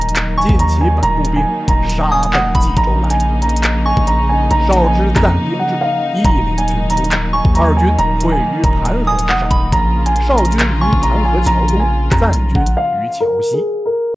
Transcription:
Already playing: 808-style bass D#1, string section D#3 F#3 A#3 D#4, grand piano A#5, impact
0.01 closed hi-hat
0.09 closed hi-hat
0.16 clap, closed hi-hat
0.38 grand piano G#5, synth bell C#6
0.49 808-style bass D#2, kick
0.59 grand piano A#5, closed hi-hat
0.81 grand piano G#5
1.03 808-style bass D#1, grand piano A#5, closed hi-hat
1.25 closed hi-hat
1.36 grand piano G#5
1.68 808-style bass D#1, grand piano A#5, kick, closed hi-hat
1.90 closed hi-hat
2.11 grand piano G#5, synth bell D#6
2.23 closed hi-hat
2.33 808-style bass F1, grand piano F#5, clap
2.45 808-style bass D#1
2.55 808-style bass D#1, synth bell B5, kick, closed hi-hat
2.77 808-style bass A#1, string section C#3 F3, grand piano A#5, kick, closed hi-hat
3.10 grand piano G#5, closed hi-hat
3.20 closed hi-hat
3.42 grand piano A#5, closed hi-hat
3.49 closed hi-hat
3.56 closed hi-hat
3.63 clap, closed hi-hat
3.85 grand piano G#5, synth bell C#6
3.97 808-style bass A#1, kick
4.07 grand piano A#5, closed hi-hat
4.29 grand piano G#5
4.51 808-style bass A#1, grand piano A#5, closed hi-hat
4.73 closed hi-hat
4.84 grand piano G#5
5.16 808-style bass F2, grand piano A#5, kick, cross-stick, clap, closed hi-hat
5.59 grand piano F#5
5.81 grand piano F5
6.25 808-style bass D#1, string section D#3 F#3 A#3, grand piano A#5, kick, closed hi-hat
6.58 grand piano G#5, closed hi-hat
6.68 closed hi-hat
6.90 grand piano A#5, closed hi-hat
6.97 closed hi-hat
7.04 closed hi-hat
7.11 clap, closed hi-hat
7.33 grand piano G#5, synth bell C#6
7.45 808-style bass D#2, kick
7.55 grand piano A#5, closed hi-hat
7.77 grand piano G#5
7.98 808-style bass D#1, grand piano A#5, closed hi-hat
8.21 closed hi-hat
8.32 grand piano G#5
8.64 808-style bass D#1, grand piano A#5, kick, closed hi-hat
8.85 closed hi-hat
9.07 grand piano G#5, synth bell D#6
9.19 closed hi-hat
9.29 808-style bass F1, grand piano F#5, clap
9.40 808-style bass D#1
9.51 808-style bass D#1, synth bell B5, kick, closed hi-hat
9.72 808-style bass A#1, string section C#3 F3 F4, grand piano A#5, kick, closed hi-hat
10.06 grand piano G#5, closed hi-hat
10.16 closed hi-hat
10.37 grand piano A#5, closed hi-hat
10.45 closed hi-hat
10.52 closed hi-hat
10.59 clap, closed hi-hat
10.81 grand piano G#5, synth bell C#6
10.93 808-style bass A#1, kick
11.03 grand piano A#5, closed hi-hat
11.25 grand piano G#5
11.46 808-style bass A#1, grand piano A#5, closed hi-hat
11.68 closed hi-hat
11.80 grand piano G#5
12.12 808-style bass F2, grand piano A#5, kick, cross-stick, clap, closed hi-hat
12.33 808-style bass B1, closed hi-hat
12.55 808-style bass A#1, grand piano F#5, kick
12.66 closed hi-hat
12.77 grand piano F5
13.20 grand piano A#4
13.54 grand piano G#4
13.86 grand piano A#4

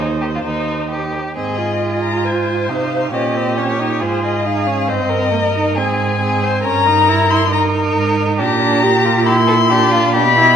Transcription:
Already playing: cello D#2
0.00 viola D#4, violin C5
0.22 violin G4
0.35 violin F4
0.45 cello D#2, viola D#4, violin D#4
0.91 violin G4
1.35 cello G#2, viola C4, violin G#4 D#5
1.58 viola F4
1.81 violin G#4
2.03 violin A#5
2.24 violin C5 G#5
2.69 cello C3, viola D#4, violin F5
3.12 cello A#2, viola C#4, violin G4 D#5
3.36 viola C4
3.57 viola C#4, violin C#5
3.79 viola D#4
4.00 cello G#2, viola F4, violin G#4 C5
4.24 violin D#5
4.44 viola D#4, violin G#4 F5
4.66 viola C#4
4.88 cello G2, viola C4, violin C5 D#5
5.09 violin A#4
5.31 viola A#3, violin A#4
5.55 viola D#4
5.76 cello G#2, viola C4, violin G#4 G#5
6.21 viola C4, violin G#4
6.43 violin C5
6.65 cello G2, viola C#4, violin A#4 A#5
6.87 viola D#4
7.08 viola E4
7.30 viola E4, violin C6
7.52 viola D#4, violin A#4 A#5
7.96 cello G#2
8.39 cello A#2, viola D4, violin G4 A#5
8.61 viola D4
8.83 viola G4
9.05 viola F4
9.26 viola E4, violin G4 C6
9.48 violin A4
9.69 viola D4, violin G4
9.91 violin F4
10.13 cello B2, viola D4, violin G4 B5
10.37 viola E4

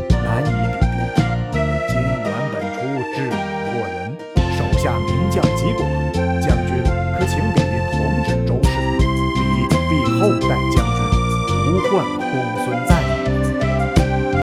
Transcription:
Already playing: twelve-string acoustic guitar C4 F4 G4
0.10 fingered electric bass A#1, twelve-string acoustic guitar A#2 D3 F3 A#3 D4 A#4, accordion D5, kick, closed hi-hat
0.45 fingered electric bass A#1, twelve-string acoustic guitar F3 A#3 D4 A#4, accordion F5, closed hi-hat
0.64 twelve-string acoustic guitar F3 A#3 D4 A#4
0.82 fingered electric bass A#1, accordion G5, kick, closed hi-hat
0.98 twelve-string acoustic guitar F3 A#3 D4 A#4
1.15 fingered electric bass A#1, twelve-string acoustic guitar A#2 D3 F3 A#3 D4 A#4, accordion F5, snare, closed hi-hat
1.52 fingered electric bass D2, twelve-string acoustic guitar F3 A#3 D4 A#4, accordion E5, closed hi-hat
1.70 twelve-string acoustic guitar F3 A#3 D4 A#4
1.88 fingered electric bass A#1, closed hi-hat
2.06 twelve-string acoustic guitar F3 A#3 D4 A#4
2.24 twelve-string acoustic guitar D#3 G3 A#3 D#4 A#4, accordion D#5
2.59 twelve-string acoustic guitar G3 A#3 D#4 A#4, accordion F5
2.78 twelve-string acoustic guitar A#3 D#4 A#4
2.96 accordion A5
3.13 twelve-string acoustic guitar A#3 D#4 A#4
3.31 twelve-string acoustic guitar D#3 G3 A#3 D#4 A#4, accordion G5
3.65 twelve-string acoustic guitar G3 A#3 D#4 A#4
3.84 twelve-string acoustic guitar A#3 D#4 A#4
4.19 twelve-string acoustic guitar A#3 D#4 A#4
4.35 fingered electric bass F1, twelve-string acoustic guitar F3 C4 F4 A4, tonewheel organ A3 C4 F4 C5, kick, crash
4.39 accordion A5
4.70 fingered electric bass F1, twelve-string acoustic guitar C4 F4 A4, kick, closed hi-hat
4.74 accordion C6
5.07 fingered electric bass F1, twelve-string acoustic guitar F3 C4 F4 A4, closed hi-hat
5.43 fingered electric bass A1, twelve-string acoustic guitar F3 C4 F4 A4, accordion C6, snare, closed hi-hat
5.78 fingered electric bass D2, twelve-string acoustic guitar F3 C4 F4 A4, accordion A5, closed hi-hat
6.14 fingered electric bass F2, twelve-string acoustic guitar C4 F4 A4, accordion G5, closed hi-hat
6.48 fingered electric bass F1, twelve-string acoustic guitar F3 C4 F4 A4, kick, closed hi-hat
6.85 fingered electric bass F1, twelve-string acoustic guitar C4 F4 A4, accordion F5, kick, closed hi-hat
7.20 fingered electric bass F1, twelve-string acoustic guitar F3 C4 F4 A4, accordion A5, closed hi-hat
7.55 fingered electric bass F1, twelve-string acoustic guitar F3 C4 F4 A4, accordion A5, snare, closed hi-hat
7.91 fingered electric bass D2, twelve-string acoustic guitar F3 C4 F4 A4, closed hi-hat
8.27 fingered electric bass A#1, twelve-string acoustic guitar C4 F4 A4, closed hi-hat
8.63 fingered electric bass C2, twelve-string acoustic guitar C3 G3 C4 E4 G4, tonewheel organ G3, accordion A#5, kick, closed hi-hat, shaker
8.81 shaker
8.99 fingered electric bass C2, twelve-string acoustic guitar C4 E4 G4, accordion C6, kick, closed hi-hat
9.16 shaker
9.35 fingered electric bass C2, twelve-string acoustic guitar G3 C4 E4 G4, closed hi-hat
9.52 shaker
9.69 fingered electric bass E2, twelve-string acoustic guitar C3 G3 C4 E4 G4, accordion C6, snare, closed hi-hat, shaker
9.88 shaker
10.04 fingered electric bass A#2, twelve-string acoustic guitar G3 C4 E4 G4, accordion E6, closed hi-hat
10.23 shaker
10.41 fingered electric bass C2, twelve-string acoustic guitar C4 E4 G4, accordion C6, closed hi-hat
10.77 fingered electric bass A#1, twelve-string acoustic guitar A#2 D3 F3 A#3 D4 A#4, tonewheel organ F3 A#3 D4 A#4, accordion D6, kick, closed hi-hat, shaker
10.95 shaker
11.12 fingered electric bass A#1, twelve-string acoustic guitar F3 A#3 D4 A#4, kick, closed hi-hat
11.30 shaker
11.47 fingered electric bass F#1, twelve-string acoustic guitar F3 A#3 D4 A#4, closed hi-hat, shaker
11.77 accordion C6
11.83 twelve-string acoustic guitar G2 D3 F3 B3 D4 B4, tonewheel organ B3 G4, accordion B5
12.19 twelve-string acoustic guitar F3 B3 D4 B4, accordion G5
12.55 twelve-string acoustic guitar F3 B3 D4 B4, accordion G5
12.71 accordion F5
12.89 fingered electric bass C2, twelve-string acoustic guitar C3 G3 C4 D4 G4, tonewheel organ G3 C4 D4 C5, accordion E5, kick, crash, shaker
13.08 shaker
13.25 fingered electric bass C2, accordion D5, ride
13.44 shaker
13.60 fingered electric bass C2, twelve-string acoustic guitar G3 C4 D4 G4, accordion E5, ride
13.79 accordion F5, shaker
13.96 fingered electric bass C2, twelve-string acoustic guitar C3 G3 C4 D4 G4, accordion G5, kick, snare, ride, shaker
14.32 fingered electric bass F1, accordion F5, ride

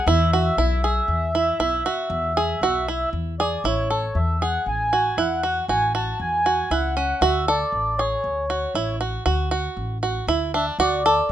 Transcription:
0.07 upright bass E2, five-string banjo E4, accordion E5
0.33 five-string banjo F#4
0.57 upright bass B1, five-string banjo E4
0.84 five-string banjo G#4
1.08 upright bass E2
1.35 five-string banjo E4
1.59 upright bass B1, five-string banjo E4
1.86 five-string banjo F#4
2.10 upright bass E2
2.37 five-string banjo G#4
2.61 upright bass B1, five-string banjo F#4
2.88 five-string banjo E4
3.13 upright bass E2
3.40 five-string banjo G#4, accordion D5
3.64 upright bass A1, five-string banjo E4, accordion C#5
3.90 five-string banjo A4
4.15 upright bass E2, accordion E5
4.42 five-string banjo G#4, accordion F#5
4.66 upright bass A1, accordion G#5
4.93 five-string banjo F#4
5.17 upright bass E2, five-string banjo E4, accordion F#5
5.43 five-string banjo F#4
5.68 upright bass A1, five-string banjo F#4, accordion G#5
5.95 five-string banjo F#4, accordion A5
6.20 upright bass E2, accordion G#5
6.46 five-string banjo F#4
6.70 upright bass C#2, five-string banjo E4, accordion F#5
6.97 five-string banjo C#4
7.21 upright bass D2, five-string banjo F#4, accordion E5
7.48 five-string banjo A4, accordion D5
7.72 upright bass A1
7.98 five-string banjo G#4, accordion C#5
8.24 upright bass D2
8.50 five-string banjo F#4
8.75 upright bass A1, five-string banjo E4
9.01 five-string banjo F#4
9.26 upright bass D2, five-string banjo F#4
9.51 five-string banjo F#4
9.77 upright bass A1
10.03 five-string banjo F#4
10.27 upright bass D2, five-string banjo E4
10.54 five-string banjo D4, accordion E5
10.79 upright bass D2, five-string banjo F#4, accordion D5
11.06 five-string banjo A4

